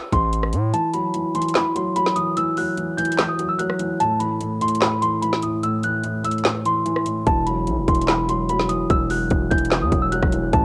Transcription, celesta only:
0, 0, Header, 1, 2, 480
1, 0, Start_track
1, 0, Tempo, 408163
1, 867, Time_signature, 4, 2, 24, 8
1, 12523, End_track
2, 0, Start_track
2, 0, Title_t, "Celesta"
2, 0, Program_c, 0, 8
2, 0, Note_on_c, 0, 88, 85
2, 121, Note_off_c, 0, 88, 0
2, 151, Note_on_c, 0, 84, 83
2, 826, Note_off_c, 0, 84, 0
2, 866, Note_on_c, 0, 81, 92
2, 1076, Note_off_c, 0, 81, 0
2, 1101, Note_on_c, 0, 83, 74
2, 1555, Note_off_c, 0, 83, 0
2, 1590, Note_on_c, 0, 84, 80
2, 1798, Note_off_c, 0, 84, 0
2, 1831, Note_on_c, 0, 83, 77
2, 2039, Note_off_c, 0, 83, 0
2, 2073, Note_on_c, 0, 84, 74
2, 2279, Note_off_c, 0, 84, 0
2, 2305, Note_on_c, 0, 83, 86
2, 2515, Note_off_c, 0, 83, 0
2, 2537, Note_on_c, 0, 87, 79
2, 2750, Note_off_c, 0, 87, 0
2, 2788, Note_on_c, 0, 88, 101
2, 2997, Note_off_c, 0, 88, 0
2, 3029, Note_on_c, 0, 90, 82
2, 3479, Note_off_c, 0, 90, 0
2, 3497, Note_on_c, 0, 91, 83
2, 3840, Note_off_c, 0, 91, 0
2, 3864, Note_on_c, 0, 87, 78
2, 4075, Note_off_c, 0, 87, 0
2, 4102, Note_on_c, 0, 88, 80
2, 4209, Note_off_c, 0, 88, 0
2, 4219, Note_on_c, 0, 90, 87
2, 4674, Note_off_c, 0, 90, 0
2, 4706, Note_on_c, 0, 81, 101
2, 4915, Note_off_c, 0, 81, 0
2, 4935, Note_on_c, 0, 83, 75
2, 5392, Note_off_c, 0, 83, 0
2, 5430, Note_on_c, 0, 84, 90
2, 5638, Note_off_c, 0, 84, 0
2, 5669, Note_on_c, 0, 83, 86
2, 5877, Note_off_c, 0, 83, 0
2, 5902, Note_on_c, 0, 84, 83
2, 6113, Note_off_c, 0, 84, 0
2, 6139, Note_on_c, 0, 83, 78
2, 6351, Note_off_c, 0, 83, 0
2, 6386, Note_on_c, 0, 87, 81
2, 6596, Note_off_c, 0, 87, 0
2, 6626, Note_on_c, 0, 88, 91
2, 6835, Note_off_c, 0, 88, 0
2, 6867, Note_on_c, 0, 90, 73
2, 7318, Note_off_c, 0, 90, 0
2, 7350, Note_on_c, 0, 88, 85
2, 7799, Note_off_c, 0, 88, 0
2, 7832, Note_on_c, 0, 84, 83
2, 8506, Note_off_c, 0, 84, 0
2, 8545, Note_on_c, 0, 81, 94
2, 8755, Note_off_c, 0, 81, 0
2, 8780, Note_on_c, 0, 83, 76
2, 9234, Note_off_c, 0, 83, 0
2, 9272, Note_on_c, 0, 84, 75
2, 9479, Note_off_c, 0, 84, 0
2, 9513, Note_on_c, 0, 83, 77
2, 9719, Note_off_c, 0, 83, 0
2, 9754, Note_on_c, 0, 84, 74
2, 9960, Note_off_c, 0, 84, 0
2, 9990, Note_on_c, 0, 83, 85
2, 10198, Note_off_c, 0, 83, 0
2, 10220, Note_on_c, 0, 87, 85
2, 10432, Note_off_c, 0, 87, 0
2, 10472, Note_on_c, 0, 88, 105
2, 10679, Note_off_c, 0, 88, 0
2, 10709, Note_on_c, 0, 90, 82
2, 11159, Note_off_c, 0, 90, 0
2, 11179, Note_on_c, 0, 91, 83
2, 11521, Note_off_c, 0, 91, 0
2, 11548, Note_on_c, 0, 87, 83
2, 11757, Note_off_c, 0, 87, 0
2, 11783, Note_on_c, 0, 88, 80
2, 11889, Note_off_c, 0, 88, 0
2, 11901, Note_on_c, 0, 90, 87
2, 12355, Note_off_c, 0, 90, 0
2, 12385, Note_on_c, 0, 81, 104
2, 12523, Note_off_c, 0, 81, 0
2, 12523, End_track
0, 0, End_of_file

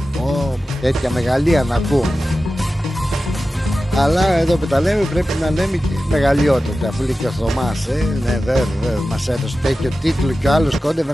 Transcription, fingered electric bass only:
0, 0, Header, 1, 2, 480
1, 0, Start_track
1, 0, Tempo, 542495
1, 1567, Time_signature, 4, 2, 24, 8
1, 9543, End_track
2, 0, Start_track
2, 0, Title_t, "Fingered electric bass"
2, 0, Program_c, 0, 33
2, 0, Note_on_c, 0, 37, 83
2, 255, Note_off_c, 0, 37, 0
2, 358, Note_on_c, 0, 30, 79
2, 547, Note_off_c, 0, 30, 0
2, 736, Note_on_c, 0, 28, 79
2, 922, Note_off_c, 0, 28, 0
2, 979, Note_on_c, 0, 30, 86
2, 1163, Note_off_c, 0, 30, 0
2, 1209, Note_on_c, 0, 30, 81
2, 1557, Note_off_c, 0, 30, 0
2, 1557, Note_on_c, 0, 32, 102
2, 1747, Note_off_c, 0, 32, 0
2, 1803, Note_on_c, 0, 39, 81
2, 2175, Note_off_c, 0, 39, 0
2, 2290, Note_on_c, 0, 32, 86
2, 2474, Note_off_c, 0, 32, 0
2, 2657, Note_on_c, 0, 30, 73
2, 2842, Note_off_c, 0, 30, 0
2, 2895, Note_on_c, 0, 32, 79
2, 3081, Note_off_c, 0, 32, 0
2, 3137, Note_on_c, 0, 32, 81
2, 3477, Note_off_c, 0, 32, 0
2, 3477, Note_on_c, 0, 30, 100
2, 3666, Note_off_c, 0, 30, 0
2, 3719, Note_on_c, 0, 37, 76
2, 4093, Note_off_c, 0, 37, 0
2, 4204, Note_on_c, 0, 30, 82
2, 4390, Note_off_c, 0, 30, 0
2, 4568, Note_on_c, 0, 28, 69
2, 4756, Note_off_c, 0, 28, 0
2, 4817, Note_on_c, 0, 30, 84
2, 5002, Note_off_c, 0, 30, 0
2, 5060, Note_on_c, 0, 30, 78
2, 5406, Note_off_c, 0, 30, 0
2, 5406, Note_on_c, 0, 32, 94
2, 5592, Note_off_c, 0, 32, 0
2, 5647, Note_on_c, 0, 39, 79
2, 6018, Note_off_c, 0, 39, 0
2, 6137, Note_on_c, 0, 32, 82
2, 6319, Note_off_c, 0, 32, 0
2, 6508, Note_on_c, 0, 30, 67
2, 6689, Note_off_c, 0, 30, 0
2, 6738, Note_on_c, 0, 32, 76
2, 6923, Note_off_c, 0, 32, 0
2, 6982, Note_on_c, 0, 32, 78
2, 7324, Note_off_c, 0, 32, 0
2, 7324, Note_on_c, 0, 30, 92
2, 7512, Note_off_c, 0, 30, 0
2, 7568, Note_on_c, 0, 37, 82
2, 7940, Note_off_c, 0, 37, 0
2, 8059, Note_on_c, 0, 30, 78
2, 8241, Note_off_c, 0, 30, 0
2, 8429, Note_on_c, 0, 28, 69
2, 8611, Note_off_c, 0, 28, 0
2, 8670, Note_on_c, 0, 30, 78
2, 8852, Note_off_c, 0, 30, 0
2, 8909, Note_on_c, 0, 30, 85
2, 9249, Note_off_c, 0, 30, 0
2, 9249, Note_on_c, 0, 32, 100
2, 9436, Note_off_c, 0, 32, 0
2, 9496, Note_on_c, 0, 39, 78
2, 9543, Note_off_c, 0, 39, 0
2, 9543, End_track
0, 0, End_of_file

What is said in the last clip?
Ω, τέτοια μεγαλεία να ακούω αλλά εδώ που τα λέμε πρέπει να λέμε και μεγαλειότατα αφού λέει και ο Θωμάς ε, ναι βέβαια, βέβαια μας έδωσε τέτοιο τίτλο και ο άλλος κόντευε